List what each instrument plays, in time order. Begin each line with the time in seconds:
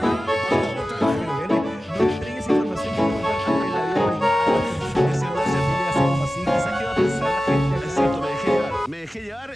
0.01 upright bass E2, nylon-string guitar B2 E3 G#3 B3 E4, bandoneon E4 G#4
0.27 bandoneon A4 C#5
0.51 upright bass B1, nylon-string guitar B2 E3 G#3 B3 E4
0.75 bandoneon G#4 B4
1.00 upright bass A1, nylon-string guitar E3 A3 C#4 E4, bandoneon E4 A4
1.27 bandoneon G#4 B4
1.49 upright bass E1, nylon-string guitar E3 A3 C#4 E4, bandoneon C#5
1.53 bandoneon A4
1.64 bandoneon B4 D5
1.88 bandoneon C#5 E5
1.99 upright bass D2, nylon-string guitar D3 A3 D4 F#4, bandoneon A4 D5
2.48 upright bass A1, nylon-string guitar D3 A3 D4 F#4, bandoneon A4 D5
2.75 bandoneon C#5 E5
2.80 upright bass F#1
2.85 upright bass G1
2.91 upright bass G#1
2.97 upright bass A1, nylon-string guitar E3 A3 C#4 E4
3.23 bandoneon A4 C#5
3.47 upright bass E1, nylon-string guitar E3 A3 C#4 E4
3.72 bandoneon F#4 A4
3.95 upright bass G#1, nylon-string guitar D#3 F#3 C4 D#4 G#4, bandoneon D#4 G#4
4.20 bandoneon A#4 C#5
4.46 upright bass D#2, nylon-string guitar D#3 F#3 C4 D#4 G#4
4.76 upright bass A#1, bandoneon A#4
4.81 upright bass B1, bandoneon F#4
4.88 upright bass C2
4.95 upright bass C#2, nylon-string guitar C#3 F#3 A3 C#4 F#4, bandoneon F#4 A4
5.21 bandoneon G#4 B4
5.34 bandoneon A4 C#5
5.45 upright bass C#2, nylon-string guitar C#3 F#3 A3 C#4 F#4
5.94 upright bass C#2, nylon-string guitar C#3 F3 G#3 C#4 F4
6.46 upright bass G#1, nylon-string guitar C#3 F3 G#3 C#4 F4, bandoneon C#5 F5
6.72 bandoneon C#5 F#5
6.96 upright bass F#1, nylon-string guitar C#3 F#3 A3 C#4 F#4
7.21 bandoneon A4 C#5
7.47 upright bass C#2, nylon-string guitar C#3 F#3 A3 C#4 F#4
7.72 bandoneon F#4 A4
7.96 upright bass F2, nylon-string guitar C#3 F3 G#3 C#4 F4, bandoneon G#4
8.00 bandoneon F4
8.21 bandoneon A4 C#5
8.47 upright bass F2, nylon-string guitar C#3 F3 G#3 C#4 F4
8.71 bandoneon G#4 B4